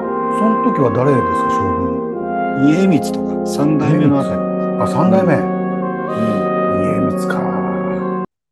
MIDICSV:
0, 0, Header, 1, 6, 480
1, 0, Start_track
1, 0, Tempo, 1005025
1, 21, Time_signature, 4, 2, 24, 8
1, 502, Tempo, 1094891
1, 982, Tempo, 983607
1, 2902, Tempo, 1018676
1, 3382, Tempo, 1214575
1, 3836, End_track
2, 0, Start_track
2, 0, Title_t, "Cornet"
2, 0, Program_c, 0, 56
2, 13, Note_on_c, 0, 72, 67
2, 375, Note_on_c, 0, 73, 64
2, 382, Note_off_c, 0, 72, 0
2, 495, Note_on_c, 0, 72, 75
2, 502, Note_off_c, 0, 73, 0
2, 850, Note_off_c, 0, 72, 0
2, 978, Note_on_c, 0, 77, 74
2, 1447, Note_off_c, 0, 77, 0
2, 1700, Note_on_c, 0, 73, 65
2, 1949, Note_on_c, 0, 75, 61
2, 1956, Note_off_c, 0, 73, 0
2, 2432, Note_on_c, 0, 73, 66
2, 2439, Note_off_c, 0, 75, 0
2, 2778, Note_on_c, 0, 72, 62
2, 2785, Note_off_c, 0, 73, 0
2, 2903, Note_on_c, 0, 75, 69
2, 2910, Note_off_c, 0, 72, 0
2, 3381, Note_off_c, 0, 75, 0
2, 3388, Note_on_c, 0, 73, 58
2, 3740, Note_on_c, 0, 72, 55
2, 3746, Note_off_c, 0, 73, 0
2, 3836, Note_off_c, 0, 72, 0
2, 3836, End_track
3, 0, Start_track
3, 0, Title_t, "French horn section"
3, 0, Program_c, 1, 60
3, 6, Note_on_c, 1, 67, 51
3, 488, Note_off_c, 1, 67, 0
3, 494, Note_on_c, 1, 67, 51
3, 968, Note_off_c, 1, 67, 0
3, 971, Note_on_c, 1, 65, 50
3, 1853, Note_off_c, 1, 65, 0
3, 1936, Note_on_c, 1, 66, 57
3, 2876, Note_off_c, 1, 66, 0
3, 2899, Note_on_c, 1, 66, 48
3, 3836, Note_off_c, 1, 66, 0
3, 3836, End_track
4, 0, Start_track
4, 0, Title_t, "Euphonium"
4, 0, Program_c, 2, 58
4, 17, Note_on_c, 2, 60, 46
4, 490, Note_off_c, 2, 60, 0
4, 497, Note_on_c, 2, 60, 54
4, 906, Note_off_c, 2, 60, 0
4, 980, Note_on_c, 2, 60, 56
4, 1927, Note_off_c, 2, 60, 0
4, 1942, Note_on_c, 2, 60, 54
4, 2879, Note_off_c, 2, 60, 0
4, 2897, Note_on_c, 2, 60, 46
4, 3793, Note_off_c, 2, 60, 0
4, 3836, End_track
5, 0, Start_track
5, 0, Title_t, "Trombone"
5, 0, Program_c, 3, 57
5, 13, Note_on_c, 3, 58, 52
5, 494, Note_off_c, 3, 58, 0
5, 497, Note_on_c, 3, 58, 54
5, 970, Note_off_c, 3, 58, 0
5, 980, Note_on_c, 3, 56, 54
5, 1927, Note_off_c, 3, 56, 0
5, 1946, Note_on_c, 3, 54, 57
5, 2821, Note_off_c, 3, 54, 0
5, 2904, Note_on_c, 3, 54, 52
5, 3836, Note_off_c, 3, 54, 0
5, 3836, End_track
6, 0, Start_track
6, 0, Title_t, "Tuba"
6, 0, Program_c, 4, 58
6, 17, Note_on_c, 4, 40, 52
6, 962, Note_off_c, 4, 40, 0
6, 978, Note_on_c, 4, 41, 56
6, 1863, Note_off_c, 4, 41, 0
6, 1946, Note_on_c, 4, 39, 58
6, 3836, Note_off_c, 4, 39, 0
6, 3836, End_track
0, 0, End_of_file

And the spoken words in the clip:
その時は誰ですか、将軍。家光とか三代目のあたり。あ、三代目。うん。家光か。